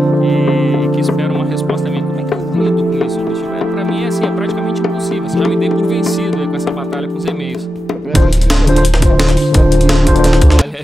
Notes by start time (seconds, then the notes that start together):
Already playing: D3 F3 C4 D4 F4 A4 C5
0.13 high bongo
0.48 high bongo
0.74 high bongo
1.09 high bongo
1.35 high bongo
1.69 high bongo
1.96 high bongo
2.32 high bongo
2.54 F3 A3 E4 G4
2.58 G4 A4
2.66 high bongo
3.01 high bongo
3.27 high bongo
3.61 high bongo
3.88 high bongo
4.23 high bongo
4.49 high bongo
4.84 high bongo
5.11 high bongo
5.33 F3 D4 E4
5.37 G4 A4
5.45 high bongo
5.71 high bongo
6.06 high bongo
6.33 high bongo
6.67 high bongo
6.93 high bongo
7.28 high bongo
7.55 high bongo
7.89 high bongo
8.13 D1 D3 D4 F4 C5, kick, closed hi-hat
8.33 closed hi-hat
8.41 closed hi-hat
8.50 snare, closed hi-hat
8.66 D3 D4 F4 C5, closed hi-hat
8.75 D3 D4 F4 C5, closed hi-hat
8.85 closed hi-hat
8.94 snare
8.99 D3 D4, kick, closed hi-hat
9.03 F4 C5
9.19 snare, closed hi-hat
9.29 snare, closed hi-hat
9.37 open hi-hat
9.51 D1 D3 D4, kick, closed hi-hat
9.56 F4 C5
9.72 closed hi-hat
9.81 closed hi-hat
9.89 snare, closed hi-hat
10.05 D3 D4 F4 C5, kick, closed hi-hat
10.13 D3 D4, closed hi-hat
10.17 F4 C5
10.24 snare, closed hi-hat
10.33 snare
10.41 D2, kick, closed hi-hat
10.50 snare